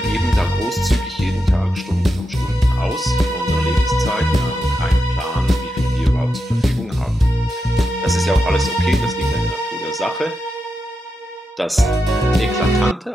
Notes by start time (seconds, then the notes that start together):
Already playing: A#4 A#5
0.04 G#1, open hi-hat, tambourine, low conga
0.19 F1
0.32 F#1, kick, closed hi-hat, tambourine, muted conga
0.61 open hi-hat, tambourine, muted conga
0.76 F#1
0.89 kick, snare, closed hi-hat, tambourine, high conga
1.19 F#1, open hi-hat, muted conga, high conga, low conga
1.47 F#2, kick, closed hi-hat, muted conga, low conga
1.76 open hi-hat, tambourine, muted conga, high conga
1.91 F2
2.05 F#2, kick, snare, closed hi-hat, tambourine, muted conga, high conga
2.19 high conga
2.33 B1 B4 B5, open hi-hat, tambourine, muted conga, low conga
2.48 A#1
2.62 B1, kick, closed hi-hat, tambourine, muted conga
2.91 open hi-hat, tambourine
3.06 B1
3.18 kick, snare, closed hi-hat, tambourine, high conga
3.48 D#2, open hi-hat, tambourine, muted conga, high conga, low conga
3.76 kick, closed hi-hat, tambourine, muted conga, low conga
3.92 B1
4.05 open hi-hat, tambourine, muted conga, high conga
4.21 D#2
4.33 B2, kick, snare, closed hi-hat, tambourine, muted conga, high conga
4.48 high conga
4.61 C#2, open hi-hat, tambourine, low conga
4.78 A#1
4.91 B1, kick, closed hi-hat, tambourine, muted conga
5.20 open hi-hat, tambourine
5.36 B1
5.48 kick, snare, closed hi-hat, tambourine, high conga
5.77 B1, open hi-hat, muted conga, high conga, low conga
6.06 B2, kick, closed hi-hat, muted conga, low conga
6.34 open hi-hat, tambourine, high conga
6.50 A#2
6.64 B2, kick, snare, closed hi-hat, tambourine, high conga
6.78 high conga
6.92 B1, open hi-hat, tambourine, muted conga, low conga
7.07 A1
7.20 A#1 A#4 A#5, kick, closed hi-hat, tambourine, muted conga
7.49 open hi-hat, tambourine
7.65 A#1
7.77 kick, snare, closed hi-hat, tambourine, muted conga, high conga
8.06 F2, open hi-hat, tambourine, high conga, low conga
8.35 kick, closed hi-hat, low conga
8.50 C#2
8.63 open hi-hat, tambourine, high conga
8.78 F2
8.93 A#2, kick, snare, closed hi-hat, tambourine, high conga
9.07 high conga
9.21 C#2, open hi-hat, tambourine, low conga
9.35 A1
11.77 G#1 G#3 D#4 F#4 B4 F#5, kick, closed hi-hat, tambourine, muted conga
11.92 muted clean electric guitar stroke, closed hi-hat
12.06 D#4 F#4 C#5, open hi-hat, tambourine
12.21 B1 D#4 F#4 C#5, closed hi-hat
12.33 muted clean electric guitar stroke, kick, snare, closed hi-hat, tambourine, muted conga, high conga
12.49 muted clean electric guitar stroke, closed hi-hat
12.62 B1, open hi-hat, tambourine, muted conga, high conga, low conga
12.77 muted clean electric guitar stroke, closed hi-hat